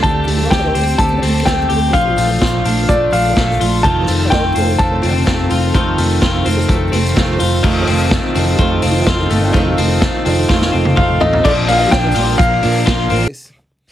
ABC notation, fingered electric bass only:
X:1
M:4/4
L:1/16
Q:1/4=126
K:Fmix
V:1 name="Fingered electric bass" clef=bass
D,,2 D,,2 D,,2 D,,2 D,,2 D,,2 D,,2 D,,2 | B,,,2 B,,,2 B,,,2 B,,,2 B,,,2 B,,,2 B,,,2 B,,,2 | F,,,2 F,,,2 F,,,2 F,,,2 F,,,2 F,,,2 F,,,2 F,,,2 | F,,,2 F,,,2 F,,,2 F,,,2 F,,,2 F,,,2 F,,,2 F,,,2 |
F,,,2 F,,,3 z F,,,2 F,,,2 F,,,2 F,,,2 G,,,2 | F,,,2 F,,,3 z F,,,2 F,,,2 F,,,2 F,,,2 A,,,2 | B,,,4 B,,,2 B,,,2 B,,,2 B,,2 B,,,2 A,,,2 |]